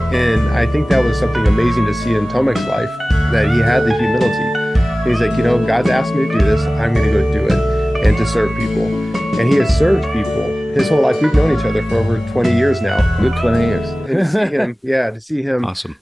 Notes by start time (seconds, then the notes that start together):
Already playing: E1 E2 C#5 E5
0.06 B4
0.14 D5
0.35 C#2 G#3 B3 E4, ride
0.90 B1 D3 G#3 B3 E4 D5, snare, ride
1.35 B4
1.45 A1 A2 B4 C#5 E5, kick, ride
1.71 C#5
2.00 B2, ride
2.55 C#3 E5, snare, ride
3.00 F#5
3.10 D2 D3 C#5 E5, kick, ride
3.31 D5
3.37 F#5
3.44 F#5
3.65 D3 A3 D4 F#4, ride
3.90 G#5
3.99 A5
4.19 D3 A3 D4 F#4 A5, snare, ride
4.55 F#5
4.75 A1 A2 D5 E5 F#5, kick, ride
4.96 C#5
5.02 E5
5.10 E5
5.30 E3 A3 C#4 E4, ride
5.63 C#4 E4
5.85 E3 A3 C#4 E4 C#5, snare, ride
6.30 E5
6.40 D2 D3 C#5 E5, kick, ride
6.60 D5
6.66 F#5
6.94 C#2 A3 D4 F#4 D5, ride
7.49 B1 D3 A3 D4 F#4 E5, snare, ride
7.95 D5
8.04 A1 A2 C#5 D5 F#5, kick, ride
8.24 C#5
8.30 E5
8.59 E3 A3 C#4 E4, ride
8.92 C#4 E4
9.14 E3 A3 C#4 E4 C#5, snare
9.33 snare
9.48 C#4 E4, snare
9.60 E5
9.69 D2 D3 D5 E5, kick, ride
9.95 F#5
10.04 D5
10.24 D3 A3 D4 F#4, ride
10.78 D3 A3 D4 F#4 D5, snare, ride
11.12 D4 F#4, ride
11.24 B4
11.34 A1 A2 C#5 D5 F#5, kick, ride
11.55 C#5
11.61 E5
11.89 G2, ride
12.44 F#2 E5, snare, ride
12.89 F#5
12.98 E1 E2 C#5 E5, kick, ride
13.24 B4
13.33 E5
13.53 D3 G#3 B3 E4, ride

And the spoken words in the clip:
And I think that was something amazing to see in Tomek's life that he had the humility and he's like, you know, God's asked me to do this. I'm going to go do it and to serve people. And he has served people his whole life. We've known each other for over 20 years now. Good 20 years. and to see him, yeah, to see him awesome.